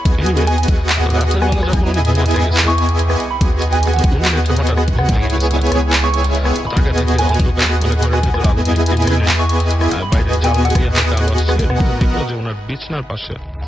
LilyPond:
<<
  \new Staff \with { instrumentName = "Synth bell" } { \time 4/4 \key b \major \tempo 4 = 143 r4 gis''16 gis''16 r4. r16 gis''16 r8 | r2 r16 cis'''16 cis'''16 r4 b''16 | r8. gis''16 r16 fis''16 r2 r16 fis''16 | r2 r16 cis'''16 cis'''16 r4 b''16 |
r4 gis''16 gis''16 r4. r16 gis''16 gis''8 | r2 r16 cis'''16 cis'''16 r4 b''16 | r8. gis''16 r16 fis''16 r2 r16 fis''16 | r1 | }
  \new Staff \with { instrumentName = "Supersaw synth" } { \time 4/4 \key b \major <b fis' gis' dis'' gis''>4. <b fis' gis' dis'' fis''>2~ <b fis' gis' dis'' fis''>8 | <b e' gis' dis'' gis''>4. <b e' gis' dis'' gis''>2 r8 | <b fis' gis' dis'' gis''>4. <b fis' gis' dis'' fis''>2~ <b fis' gis' dis'' fis''>8 | <b e' gis' cis'' gis''>4. <b e' gis' cis'' gis''>2 r8 |
<b fis' gis' dis'' gis''>4. <b fis' gis' dis'' fis''>2~ <b fis' gis' dis'' fis''>8 | <b e' gis' dis'' gis''>4. <b e' gis' dis'' gis''>2 r8 | <b fis' gis' dis'' gis''>4. <b fis' gis' dis'' fis''>2~ <b fis' gis' dis'' fis''>8 | <b fis' ais' dis'' fis''>8 <b fis' ais' dis'' fis''>8 r2. | }
  \new Staff \with { instrumentName = "Sub bass" } { \clef bass \time 4/4 \key b \major dis,4. dis,2~ dis,8 | e,4. e,2 r8 | dis,4. dis,2~ dis,8 | cis,4. cis,2 r8 |
dis,4. dis,2~ dis,8 | e,4. e,2 r8 | dis,4. dis,2~ dis,8 | b,,8 b,,8 r2. | }
  \new DrumStaff \with { instrumentName = "Drums" } \drummode { \time 4/4 <hh bd>8 hh16 hh16 hh16 hh32 hh32 <hh bd>8 <hc hh>8 hh16 hh16 hh16 ss16 <hh bd>16 ss16 | <hh bd>8 hh16 hh16 hh16 hh32 hh32 <hh ss>8 <hc hh>8 hh16 hh16 hh16 ss16 hh8 | <hh bd>8 hh16 hh16 hh16 hh32 hh32 <hh bd>8 <hc hh>8 hh16 hh16 hh16 ss16 <hh bd>16 ss16 | <hh bd>8 hh16 hh16 hh16 hh32 hh32 <hh ss>8 <hc hh>8 hh16 hh16 hh16 ss16 hh8 |
<hh bd>8 hh16 hh16 hh16 hh32 hh32 <hh bd>8 <hc hh>8 hh16 hh16 hh16 ss16 <hh bd>16 ss16 | <hh bd>8 hh16 hh16 hh16 hh32 hh32 <hh ss>8 <hc hh>8 hh16 hh16 hh16 ss16 hh8 | <hh bd>8 hh16 hh16 hh16 hh32 hh32 <hh bd ss>8 <hc hh>8 hh16 hh16 hh16 ss16 <hho bd>16 ss16 | bd8 bd8 r4 r4 r4 | }
>>